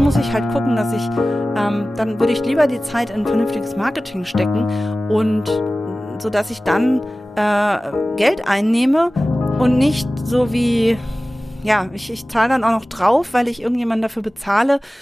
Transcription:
Already playing: fretless electric bass F1, grand piano G#3 D#4 C5, string section G#3 D#5 G5 C6, steel-string acoustic guitar G#3 C4 D#4 G4
0.15 grand piano A#2
1.17 grand piano C#4 G#4 A#4
2.20 grand piano C#4 G#4 A#4
3.25 grand piano C#4 G#4 A#4
4.34 grand piano G#2
5.47 grand piano D#4 G#4 A#4
6.65 grand piano D#4 G#4 A#4
7.92 grand piano D#4 G#4 A#4
9.16 grand piano G#1
9.21 grand piano D#2
9.26 grand piano C3
9.31 grand piano G#3
9.36 grand piano D#4
9.41 grand piano G#4

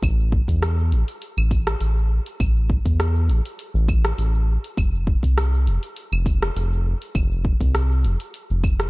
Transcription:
0.02 analog synth bass A1, kick, open hi-hat, cabasa, claves
0.20 cabasa
0.32 kick
0.48 analog synth bass E2, kick, open hi-hat, cabasa
0.62 cross-stick, open hi-hat, cabasa
0.79 cabasa
0.92 analog synth bass A1, open hi-hat
1.08 open hi-hat, cabasa
1.22 open hi-hat, cabasa
1.37 analog synth bass A1, cabasa, claves
1.51 kick, open hi-hat
1.67 cross-stick, open hi-hat, cabasa
1.80 analog synth bass A1, open hi-hat, cabasa
1.97 cabasa
2.26 open hi-hat, cabasa
2.40 analog synth bass A1, kick, open hi-hat, cabasa, claves
2.56 cabasa
2.70 kick
2.85 analog synth bass E2, kick, open hi-hat, cabasa
3.00 cross-stick, open hi-hat, cabasa
3.16 cabasa
3.28 analog synth bass A1, open hi-hat
3.45 open hi-hat, cabasa
3.59 open hi-hat, cabasa
3.74 analog synth bass A1, cabasa
3.88 kick, open hi-hat, claves
4.05 cross-stick, open hi-hat, cabasa
4.18 analog synth bass A1, open hi-hat, cabasa
4.35 cabasa
4.64 open hi-hat, cabasa
4.77 analog synth bass F1, kick, open hi-hat, cabasa, claves
4.95 cabasa
5.07 kick
5.23 analog synth bass C2, kick, open hi-hat, cabasa
5.38 cross-stick, open hi-hat, cabasa
5.54 cabasa
5.66 analog synth bass F1, open hi-hat
5.83 open hi-hat, cabasa
5.96 open hi-hat, cabasa
6.12 analog synth bass F1, cabasa, claves
6.26 kick, open hi-hat
6.43 cross-stick, open hi-hat, cabasa
6.56 analog synth bass F1, open hi-hat, cabasa
6.73 cabasa
7.02 open hi-hat, cabasa
7.15 analog synth bass F1, kick, open hi-hat, cabasa, claves
7.32 cabasa
7.45 kick
7.60 analog synth bass C2, kick, open hi-hat, cabasa
7.75 cross-stick, open hi-hat, cabasa
7.91 cabasa
8.04 analog synth bass F1, open hi-hat
8.20 open hi-hat, cabasa
8.34 open hi-hat, cabasa
8.50 analog synth bass F1, cabasa
8.64 kick, open hi-hat, claves
8.80 cross-stick, open hi-hat, cabasa

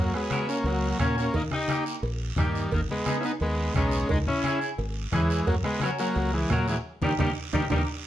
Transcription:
Already playing: fingered electric bass F#2, tenor saxophone F#3, transistor combo organ A#3
0.00 transistor combo organ F#3
0.13 tenor saxophone F#3, transistor combo organ G#3 B3, bombo rim
0.31 clean electric guitar C#4 F#4 A#4, bombo rim, high conga, short guiro
0.48 tenor saxophone A#3, transistor combo organ A#3 C#4, short guiro
0.64 fingered electric bass C#2, tenor saxophone F#3, transistor combo organ F#3 A#3, cowbell, long guiro
0.99 fingered electric bass A#2, tenor saxophone A#3, transistor combo organ A#3 C#4, clean electric guitar C#4 F#4 C#5, bombo low, bombo rim, high conga, short guiro
1.18 transistor combo organ A#3 C#4, tenor saxophone A#3, short guiro
1.34 fingered electric bass D#2, transistor combo organ A#3 D#4, tenor saxophone A#3, bombo low, cowbell, long guiro
1.51 transistor combo organ D#4 G4, tenor saxophone D#4, bombo rim, high conga
1.68 clean electric guitar A#3 D#4 G4, bombo rim, high conga, short guiro
1.86 short guiro
2.03 fingered electric bass A#1, cowbell, long guiro
2.36 fingered electric bass G2, tenor saxophone D#3, transistor combo organ D#3 G3, clean electric guitar A#3 D#4 G4, bombo low, bombo rim, high conga, low conga, short guiro
2.55 short guiro
2.71 fingered electric bass G#1, tenor saxophone D#3, transistor combo organ D#3 A#3, bombo low, cowbell, long guiro
2.89 transistor combo organ G#3 B3, tenor saxophone G#3, high conga
3.06 clean electric guitar B3 D#4 G#4, bombo rim, high conga, short guiro
3.20 transistor combo organ B3 E4, tenor saxophone C#4, short guiro
3.25 tenor saxophone B3, transistor combo organ D#4
3.40 fingered electric bass D#2, tenor saxophone G#3, transistor combo organ G#3 B3, cowbell, long guiro
3.74 fingered electric bass B1, transistor combo organ G#3 C#4, tenor saxophone G#3, clean electric guitar B3 D#4 A#4, bombo low, bombo rim, high conga, short guiro
3.91 short guiro
4.09 fingered electric bass C#2, tenor saxophone G#3, transistor combo organ G#3 D#4, bombo low, cowbell, long guiro
4.27 tenor saxophone C#4, transistor combo organ C#4 E4, high conga, low conga
4.44 clean electric guitar C#4 E4 G#4, bombo rim, high conga, short guiro
4.61 short guiro
4.78 fingered electric bass G#1, cowbell, long guiro
5.12 fingered electric bass E2, tenor saxophone E3, transistor combo organ E3 G#3, clean electric guitar C#4 E4 G#4, bombo low, bombo rim, high conga, low conga, short guiro
5.30 short guiro
5.47 fingered electric bass F#2, tenor saxophone F#3, transistor combo organ F#3 A#3, bombo low, cowbell, long guiro
5.63 tenor saxophone G#3, transistor combo organ G#3 B3, bombo rim, high conga
5.80 transistor combo organ F#3 B3, tenor saxophone F#3, clean electric guitar C#4 F#4 A#4, bombo rim, high conga, short guiro
5.99 tenor saxophone F#3, transistor combo organ F#3 A#3, short guiro
6.16 fingered electric bass C#2, cowbell, long guiro
6.33 tenor saxophone E3, transistor combo organ E3 G#3
6.50 fingered electric bass A#2, transistor combo organ F#3 A#3, tenor saxophone F#3, clean electric guitar C#4 F#4 A#4, bombo low, bombo rim, high conga, low timbale, short guiro
6.68 transistor combo organ E3 G#3, tenor saxophone E3, short guiro
7.02 fingered electric bass D#2, transistor combo organ D#3 G3 A#3, tenor saxophone G3, clean electric guitar D#4 G4 A#4, bombo low, high conga, high timbale, long guiro
7.19 fingered electric bass D#2, transistor combo organ D#3 G3 A#3, tenor saxophone G3, clean electric guitar D#4 G4 A#4, bombo low, high conga, high timbale, long guiro
7.53 fingered electric bass D#2, transistor combo organ D#3 G3 A#3, tenor saxophone G3, clean electric guitar D#4 G4 A#4, bombo low, high conga, high timbale, long guiro
7.70 fingered electric bass D#2, transistor combo organ D#3 G3 A#3, tenor saxophone G3, clean electric guitar D#4 G4 A#4, bombo low, high conga, high timbale, long guiro

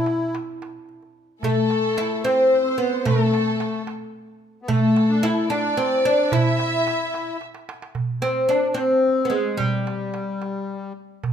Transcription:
Already playing: accordion E4, oud E4
0.06 darbuka tek
0.35 darbuka tek
0.62 darbuka tek
0.89 darbuka ka
1.02 darbuka ka
1.42 accordion A3, oud A3, violin section A4, darbuka dum
1.70 darbuka tek
1.97 oud E4, darbuka tek
2.24 accordion C4, oud C4, violin section C5, darbuka tek
2.64 accordion C4
2.78 oud B3, accordion B3
3.05 accordion A3, oud A3, violin section A4, darbuka dum
3.34 darbuka tek
3.60 darbuka tek
3.87 darbuka tek
4.62 accordion B3
4.68 oud A3, accordion A3, violin section A4, darbuka dum
4.96 darbuka tek
5.10 accordion D4
5.23 oud E4, accordion E4, darbuka tek
5.50 oud D4, accordion D4, violin section D5, darbuka tek
5.77 oud C4, accordion C4
6.04 accordion D4, oud D4
6.32 accordion E4, oud E4, violin section E5, darbuka dum
6.59 darbuka tek
6.87 darbuka tek
7.14 darbuka tek
7.41 darbuka tek
7.55 darbuka ka
7.69 darbuka tek
7.82 darbuka ka
7.95 darbuka dum
8.21 accordion C4, oud C4, darbuka tek
8.49 oud D4, accordion D4, darbuka tek
8.70 accordion D4
8.74 oud C4, accordion C4, darbuka tek
9.25 oud B3
9.30 oud G#3, accordion G#3
9.57 oud G3, accordion G3, darbuka dum
9.87 darbuka tek
10.14 darbuka tek
10.42 darbuka tek
11.23 darbuka dum

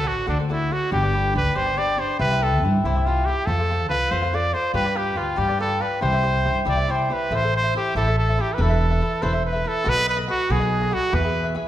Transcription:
0.04 upright bass A1, cavaquinho F#4 A4 C5 D5, trumpet F#4
0.27 upright bass D2, trumpet D4, cavaquinho F#4 A4 C5 D5
0.39 cavaquinho A4 C5 D5
0.49 trumpet E4, cavaquinho F#4 A4 C5 D5
0.71 cavaquinho F#4 A4 C5 D5, trumpet F#4
0.91 upright bass G1, cavaquinho D4 G4 B4 D5, trumpet G4
1.02 cavaquinho G4 B4 D5
1.13 cavaquinho D4 G4 B4 D5
1.34 upright bass D2, cavaquinho D4 G4 B4 D5, trumpet B4
1.55 upright bass G1, cavaquinho D4 G4 B4 D5, trumpet C5
1.66 cavaquinho G4 B4 D5
1.76 cavaquinho D4 G4 B4 D5, trumpet D5
1.97 cavaquinho D4 G4 B4 D5, trumpet C5
2.19 upright bass C2, cavaquinho E4 G4 C5 E5, trumpet B4
2.31 cavaquinho G4 C5 E5
2.42 cavaquinho E4 G4 C5 E5, trumpet A4
2.63 upright bass G2, cavaquinho E4 G4 C5 E5
2.84 upright bass C2, trumpet E4, cavaquinho E4 G4 C5 E5
2.95 cavaquinho G4 C5 E5
3.06 cavaquinho E4 G4 C5 E5, trumpet F4
3.26 cavaquinho E4 G4 C5 E5, trumpet G4
3.46 upright bass F2, cavaquinho F4 A4 C5 F5, trumpet A4
3.59 cavaquinho A4 C5 F5
3.69 cavaquinho F4 A4 C5 F5
3.89 upright bass C2, cavaquinho F4 A4 C5 F5, trumpet B4
4.11 upright bass F2, cavaquinho F4 A4 C5 F5, trumpet C5
4.22 cavaquinho A4 C5 F5
4.33 cavaquinho F4 A4 C5 F5, trumpet D5
4.54 cavaquinho F4 A4 C5 F5, trumpet C5
4.74 upright bass G2, cavaquinho F4 G4 B4 D5, trumpet B4
4.85 cavaquinho G4 B4 D5
4.95 cavaquinho F4 G4 B4 D5, trumpet G4
5.16 upright bass D2, cavaquinho F4 G4 B4 D5, trumpet F4
5.36 upright bass G2, cavaquinho F4 G4 B4 D5, trumpet G4
5.48 cavaquinho G4 B4 D5
5.58 cavaquinho F4 G4 B4 D5, trumpet A4
5.80 cavaquinho F4 G4 B4 D5, trumpet B4
6.01 upright bass C2, cavaquinho E4 G4 C5 E5, trumpet C5
6.12 cavaquinho G4 C5 E5
6.23 cavaquinho E4 G4 C5 E5
6.44 upright bass G2, cavaquinho E4 G4 C5 E5
6.65 upright bass C2, cavaquinho E4 G4 C5 E5, trumpet D5
6.77 cavaquinho G4 C5 E5
6.88 cavaquinho E4 G4 C5 E5, trumpet C5
7.10 cavaquinho E4 G4 C5 E5, trumpet B4
7.31 upright bass A1, cavaquinho E4 A4 C5 E5
7.35 trumpet C5
7.42 cavaquinho A4 C5 E5
7.56 trumpet C5
7.63 cavaquinho A4 C5 E5
7.75 cavaquinho E4 A4 C5 E5, trumpet G4
7.95 upright bass A1, cavaquinho E4 A4 C5 E5, trumpet A4
8.07 cavaquinho A4 C5 E5
8.19 trumpet A4
8.29 cavaquinho A4 C5 E5
8.38 cavaquinho E4 A4 C5 E5, trumpet G4
8.54 trumpet B4
8.58 upright bass E1, cavaquinho E4 A4 B4 E5, trumpet A4
8.69 cavaquinho A4 B4 E5
8.91 cavaquinho A4 B4 E5
9.01 cavaquinho E4 A4 B4 E5
9.22 upright bass E1, cavaquinho E4 A4 B4 E5, trumpet C5
9.33 cavaquinho A4 B4 E5
9.46 trumpet B4
9.52 cavaquinho A4 B4 E5
9.64 cavaquinho E4 A4 B4 E5, trumpet A4
9.84 upright bass B1, cavaquinho F#4 A4 B4 D#5
9.89 trumpet B4
9.97 cavaquinho A4 B4 D#5
10.09 trumpet B4
10.16 cavaquinho A4 B4 D#5
10.28 cavaquinho F#4 A4 B4 D#5, trumpet F#4
10.49 upright bass B1, cavaquinho F#4 A4 B4 D#5, trumpet G#4
10.60 cavaquinho A4 B4 D#5
10.82 cavaquinho A4 B4 D#5
10.91 cavaquinho F#4 A4 B4 D#5, trumpet F#4
11.12 upright bass E2, cavaquinho E4 G#4 B4 E5, trumpet B4
11.23 cavaquinho G#4 B4 E5
11.44 cavaquinho G#4 B4 E5
11.54 cavaquinho E4 G#4 B4 E5

